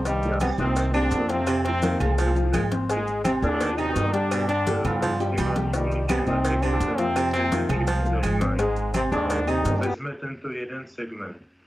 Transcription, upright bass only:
X:1
M:4/4
L:1/8
Q:1/4=169
K:Cm
V:1 name="Upright bass" clef=bass
C,,3 C,,3 F,,2- | F,,3 C,,3 A,,,2- | A,,,3 E,,3 G,,2- | G,,3 G,,3 C,,2- |
C,,3 C,,3 F,,2- | F,,3 C,,3 A,,,2- | A,,,3 E,,3 G,,2 |]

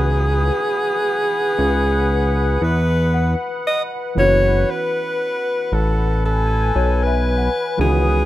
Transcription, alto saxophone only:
X:1
M:4/4
L:1/16
Q:1/4=58
K:F#dor
V:1 name="Alto saxophone"
G8- G2 B3 z d2 | c2 B4 A2 A3 B3 G2 |]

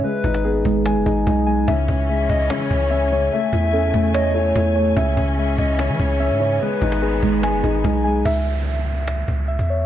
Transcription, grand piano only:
X:1
M:4/4
L:1/8
Q:1/4=146
K:C#m
V:1 name="Grand piano"
G, D B,2 G, D D G, | C, C G,2 C, C C C, | A, E C2 A, E E A, | C, C G,2 C, C C C, |
G, D B,2 G, D D G, | z8 |]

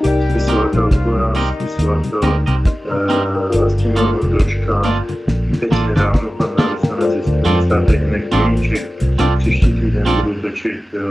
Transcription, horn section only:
X:1
M:4/4
L:1/16
Q:"Swing 16ths" 1/4=69
K:Dphr
V:1 name="Horn section"
[G,G]3 [F,F] [F,F]2 [E,E]4 z6 | z16 | z16 |]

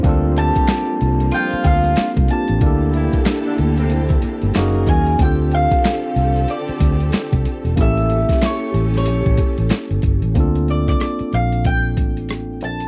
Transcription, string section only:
X:1
M:4/4
L:1/8
Q:"Swing 16ths" 1/4=93
K:Gdor
V:1 name="String section"
[F,G,B,]8 | [D,B,EGA]6 [^F,^D^G^A]2 | [D,CGA]8 | [^CGA]8 |
z8 |]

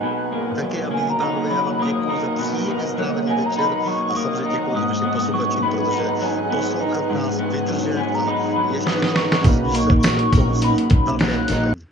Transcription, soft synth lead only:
X:1
M:4/4
L:1/16
Q:"Swing 16ths" 1/4=102
K:B
V:1 name="Soft synth lead"
z6 g a b4 d'3 z | z6 g a b2 c'2 d'3 z | d'4 c'2 b4 g4 z2 | z6 g a b4 d'2 c'2 |
b2 c'6 b4 f'4 |]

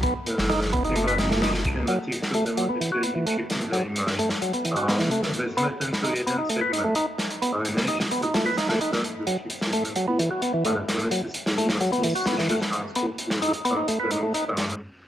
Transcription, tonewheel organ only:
X:1
M:4/4
L:1/16
Q:1/4=130
K:F#dor
V:1 name="Tonewheel organ"
B, z3 D z B, D A, B D A, D z3 | F, z3 A, z F, B, E, F B, E, A, z3 | F, z3 A, z F, B, E, F B, E, A, z3 | B, z3 D z B, D A, B D A, D z3 |
B, z3 D z B, D A, B D A, D z3 | F, z3 A, z F, B, E, F B, E, A, z3 | F, z3 A, z F, B, E, F B, E, A, z3 | B, z3 D z B, D A, B D A, D z3 |]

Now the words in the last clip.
uh, ty mladý voliče na těchto tématech, které je všechny zajímají a vezme tento jeden segment. Ale ne, že se bude strkat do všech segmentů a nakonec se spojí vlastně se šosánskou filozofská stranou stán,